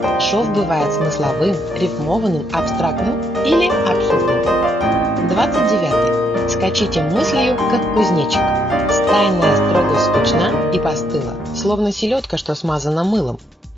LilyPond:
<<
  \new Staff \with { instrumentName = "Grand piano" } { \time 3/4 \key ees \major \tempo 4 = 155 <c'' ees'' g''>4. f''8 <aes' c'' ees''>8 d''8 | <bes' ees''>4 <f' bes' d''>4 r4 | ees''16 <ees'' g''>8. <d'' f''>4 <bes' ees''>8 <aes' c''>8 | <bes' d''>8 <g' bes'>8 <aes' c''>8 <bes' d''>8 <c'' ees''>8 <d'' f''>8 |
<ees'' g''>4. <d'' f''>8 <c'' ees''>4 | <bes' ees''>4 <bes' d''>4. <d'' f''>8 | <bes' ees''>8 <f'' aes''>8 <g'' c'''>4 <g'' bes''>4 | <ees'' g''>4 <d'' f''>8 <bes' d''>8 <c'' ees''>8 r8 |
<aes' d''>4 <aes' c''>8 <c'' ees''>8 <bes' d''>8 <d'' f''>8 | <bes' ees''>2 r4 | }
  \new Staff \with { instrumentName = "Grand piano" } { \clef bass \time 3/4 \key ees \major c,4 <ees aes ees'>4 <ees aes ees'>4 | bes,,4 <f bes>4 <f bes>4 | <ees,, ees,>4 <g bes>4 <g bes>4 | <aes,, aes,>4 <f c' f'>4 <f c' f'>4 |
<a,, a,>4 <f c' ees'>4 <f c' ees'>4 | <bes, bes f'>4 f,4 bes,,4 | <g,, g,>4 <g bes ees'>4 <g bes ees'>4 | <c,, c,>4 <g c' ees'>4 <g c' ees'>4 |
<aes,, aes, aes c' ees'>4 <aes,, aes, aes c' f'>4 <bes,,, bes,, aes bes f'>4 | <ees bes ees'>4 bes,4 ees,4 | }
>>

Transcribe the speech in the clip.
Шов бывает смысловым, рифмованным, абстрактным или абсурдным. 29. Скачите мыслью, как кузнечик. Стайная строгость скучна и постыла, словно селедка, что смазана мылом.